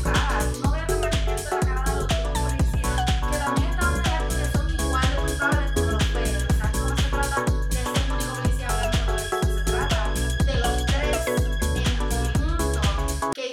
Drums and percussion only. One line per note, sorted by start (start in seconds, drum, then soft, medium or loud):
0.05 snare soft
0.05 closed hi-hat soft
0.05 shaker soft
0.15 kick loud
0.15 clap loud
0.15 closed hi-hat medium
0.15 tambourine medium
0.15 shaker soft
0.29 snare loud
0.29 closed hi-hat soft
0.29 tambourine medium
0.29 shaker soft
0.39 snare medium
0.39 open hi-hat loud
0.39 shaker medium
0.54 closed hi-hat medium
0.54 tambourine medium
0.54 shaker soft
0.64 kick loud
0.64 closed hi-hat medium
0.64 tambourine medium
0.64 shaker soft
0.78 closed hi-hat soft
0.89 snare soft
0.89 open hi-hat loud
0.89 tambourine medium
0.89 shaker medium
1.03 snare soft
1.03 closed hi-hat medium
1.03 shaker soft
1.12 kick loud
1.12 snare loud
1.12 clap loud
1.12 closed hi-hat medium
1.12 tambourine medium
1.12 shaker soft
1.28 snare medium
1.28 shaker soft
1.37 open hi-hat loud
1.37 tambourine medium
1.37 shaker medium
1.52 snare soft
1.52 closed hi-hat soft
1.52 shaker soft
1.62 kick loud
1.62 closed hi-hat medium
1.62 tambourine medium
1.62 shaker soft
1.77 shaker soft
1.86 open hi-hat loud
1.86 tambourine medium
1.86 shaker medium
2.00 closed hi-hat soft
2.00 shaker soft
2.10 kick loud
2.10 snare loud
2.10 clap loud
2.10 closed hi-hat medium
2.10 tambourine medium
2.10 shaker soft
2.25 closed hi-hat soft
2.35 snare medium
2.35 open hi-hat loud
2.35 tambourine medium
2.35 shaker medium
2.49 closed hi-hat medium
2.49 shaker soft
2.59 kick loud
2.59 closed hi-hat medium
2.59 tambourine medium
2.59 shaker soft
2.74 kick medium
2.84 open hi-hat loud
2.84 open hi-hat medium
2.84 shaker medium
2.98 closed hi-hat soft
2.98 shaker soft
3.08 kick loud
3.08 snare loud
3.08 clap loud
3.08 closed hi-hat medium
3.08 tambourine medium
3.08 shaker soft
3.23 shaker soft
3.33 open hi-hat loud
3.33 tambourine medium
3.33 shaker medium
3.47 closed hi-hat soft
3.47 shaker soft
3.56 kick loud
3.56 closed hi-hat medium
3.56 tambourine medium
3.56 shaker soft
3.72 shaker soft
3.81 open hi-hat loud
3.81 tambourine medium
3.81 shaker medium
3.95 closed hi-hat soft
3.95 shaker soft
4.05 kick loud
4.05 snare loud
4.05 clap loud
4.05 closed hi-hat medium
4.05 tambourine medium
4.05 shaker soft
4.20 snare soft
4.20 closed hi-hat soft
4.30 snare soft
4.30 open hi-hat loud
4.30 tambourine medium
4.30 shaker medium
4.44 snare soft
4.44 closed hi-hat medium
4.44 shaker soft
4.54 kick loud
4.54 closed hi-hat medium
4.54 tambourine medium
4.54 shaker soft
4.69 closed hi-hat soft
4.78 snare soft
4.78 open hi-hat loud
4.78 tambourine medium
4.78 shaker medium
4.93 snare soft
4.93 closed hi-hat soft
4.93 shaker soft
5.03 kick loud
5.03 snare loud
5.03 clap loud
5.03 closed hi-hat medium
5.03 tambourine medium
5.03 shaker soft
5.17 snare medium
5.17 shaker soft
5.28 open hi-hat loud
5.28 tambourine medium
5.28 shaker medium
5.42 snare soft
5.42 closed hi-hat soft
5.42 shaker soft
5.52 kick loud
5.52 closed hi-hat medium
5.52 tambourine medium
5.52 shaker soft
5.67 shaker soft
5.76 open hi-hat loud
5.76 tambourine medium
5.76 shaker medium
5.91 closed hi-hat soft
5.91 shaker soft
6.00 kick loud
6.00 snare loud
6.00 clap loud
6.00 closed hi-hat medium
6.00 tambourine medium
6.00 shaker soft
6.15 closed hi-hat soft
6.24 snare soft
6.24 open hi-hat loud
6.24 tambourine medium
6.24 shaker medium
6.39 snare soft
6.39 closed hi-hat medium
6.39 shaker soft
6.49 kick loud
6.49 snare medium
6.49 closed hi-hat medium
6.49 tambourine medium
6.49 shaker soft
6.64 kick medium
6.64 snare soft
6.64 closed hi-hat soft
6.64 shaker soft
6.73 open hi-hat loud
6.73 tambourine medium
6.73 shaker medium
6.88 snare soft
6.88 closed hi-hat soft
6.88 shaker soft
6.98 kick loud
6.98 snare loud
6.98 clap loud
6.98 closed hi-hat medium
6.98 tambourine medium
6.98 shaker soft
7.13 shaker soft
7.23 open hi-hat loud
7.23 tambourine medium
7.23 shaker medium
7.37 closed hi-hat soft
7.37 shaker soft
7.47 kick loud
7.47 closed hi-hat medium
7.47 tambourine medium
7.47 shaker soft
7.62 shaker soft
7.71 open hi-hat loud
7.71 tambourine medium
7.71 shaker medium
7.85 clap soft
7.85 closed hi-hat soft
7.85 shaker soft
7.95 kick loud
7.95 snare loud
7.95 clap loud
7.95 closed hi-hat medium
7.95 tambourine medium
7.95 shaker soft
8.10 snare soft
8.10 closed hi-hat soft
8.20 snare soft
8.20 open hi-hat loud
8.20 tambourine medium
8.20 shaker medium
8.35 snare soft
8.35 closed hi-hat soft
8.35 shaker soft
8.45 kick loud
8.45 closed hi-hat medium
8.45 tambourine medium
8.45 shaker soft
8.59 closed hi-hat soft
8.69 snare soft
8.69 open hi-hat loud
8.69 tambourine medium
8.69 shaker medium
8.83 snare soft
8.83 closed hi-hat soft
8.83 shaker soft
8.93 kick loud
8.93 snare loud
8.93 clap loud
8.93 closed hi-hat medium
8.93 tambourine medium
8.93 shaker soft
9.08 snare medium
9.08 shaker soft
9.18 open hi-hat loud
9.18 tambourine medium
9.18 shaker medium
9.32 snare soft
9.32 closed hi-hat soft
9.32 shaker soft
9.42 kick loud
9.42 closed hi-hat medium
9.42 tambourine medium
9.42 shaker soft
9.57 shaker soft
9.67 open hi-hat loud
9.67 tambourine medium
9.67 shaker medium
9.81 closed hi-hat soft
9.81 shaker soft
9.91 kick loud
9.91 snare loud
9.91 clap loud
9.91 closed hi-hat medium
9.91 tambourine medium
9.91 shaker soft
10.05 closed hi-hat soft
10.16 snare medium
10.16 open hi-hat loud
10.16 tambourine medium
10.16 shaker medium
10.30 closed hi-hat soft
10.30 shaker soft
10.40 kick loud
10.40 closed hi-hat medium
10.40 tambourine medium
10.40 shaker soft
10.54 kick medium
10.64 open hi-hat medium
10.64 open hi-hat loud
10.64 shaker medium
10.78 closed hi-hat soft
10.78 closed hi-hat medium
10.78 shaker soft
10.88 kick loud
10.88 snare loud
10.88 clap loud
10.88 closed hi-hat medium
10.88 tambourine medium
10.88 shaker soft
11.04 shaker soft
11.13 open hi-hat loud
11.13 tambourine medium
11.13 shaker medium
11.27 closed hi-hat soft
11.27 shaker soft
11.37 kick loud
11.37 closed hi-hat medium
11.37 tambourine loud
11.37 shaker soft
11.52 shaker soft
11.62 open hi-hat loud
11.62 tambourine medium
11.62 shaker medium
11.76 closed hi-hat soft
11.76 shaker soft
11.86 kick loud
11.86 snare loud
11.86 clap loud
11.86 closed hi-hat medium
11.86 tambourine medium
11.86 shaker soft
12.00 snare soft
12.00 closed hi-hat soft
12.10 snare soft
12.10 open hi-hat loud
12.10 tambourine medium
12.10 shaker medium
12.25 snare soft
12.25 closed hi-hat medium
12.25 shaker soft
12.35 kick loud
12.35 closed hi-hat medium
12.35 tambourine medium
12.35 shaker soft
12.48 closed hi-hat soft
12.59 snare soft
12.59 open hi-hat loud
12.59 tambourine medium
12.59 shaker medium
12.73 snare soft
12.73 closed hi-hat medium
12.73 shaker soft
12.83 kick loud
12.83 snare loud
12.83 clap loud
12.83 closed hi-hat medium
12.83 tambourine medium
12.83 shaker soft
12.98 snare medium
12.98 shaker soft
13.08 open hi-hat loud
13.08 tambourine medium
13.08 shaker medium
13.22 closed hi-hat soft
13.22 shaker soft